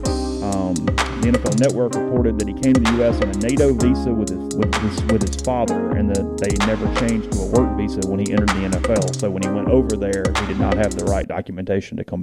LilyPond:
<<
  \new Staff \with { instrumentName = "Synth keys" } { \time 4/4 \key c \minor \tempo 4 = 128 <c' d' ees' g'>1 | <c' d' ees' g'>2~ <c' d' ees' g'>8 <c' d' ees' f'>4. | <aes des' f' aes'>1 | <bes c' ees' aes'>2~ <bes c' ees' aes'>8 <bes c' ees' aes'>4. |
<c' d' ees' g'>1 | <c' d' ees' g'>2~ <c' d' ees' g'>8 <c' d' ees' f'>4. | }
  \new Staff \with { instrumentName = "808-style bass" } { \clef bass \time 4/4 \key c \minor c,4~ c,16 c16 c,16 c,8 bes,,16 c,8 c4~ | c8 c,4~ c,16 c,8. c,8. bes,,16 c,8 | des,4.~ des,16 des,8 f,16 des,8 des,4 | r8 ees,4~ ees,16 aes,,8. aes,,4 aes,,8 |
c,4~ c,16 c16 c,16 c,8 bes,,16 c,8 c4~ | c8 c,4~ c,16 c,8. c,8. bes,,16 c,8 | }
  \new DrumStaff \with { instrumentName = "Drums" } \drummode { \time 4/4 <cymc hh>4 hh8 hh16 ss16 <hc hh>8 hh16 <hh ss>16 hh32 hh32 hh32 hh32 hh8 | hh4 hh8 hh16 <hh ss>16 <hc hh>8. ss16 \tuplet 3/2 { hh16 hh16 hh16 hho16 r16 r16 } | hh4 hh8 hh16 ss16 <hc hh>8 hh16 <hh ss>16 hh32 hh32 hh32 hh32 hh8 | hh4 hh8 hh32 hh32 hh32 hh32 <hc hh>8. <hc ss>16 hh8 hho8 |
hh4 hh8 hh16 ss16 <hc hh>8 hh16 <hh ss>16 hh32 hh32 hh32 hh32 hh8 | hh4 hh8 hh16 <hh ss>16 <hc hh>8. ss16 \tuplet 3/2 { hh16 hh16 hh16 hho16 r16 r16 } | }
>>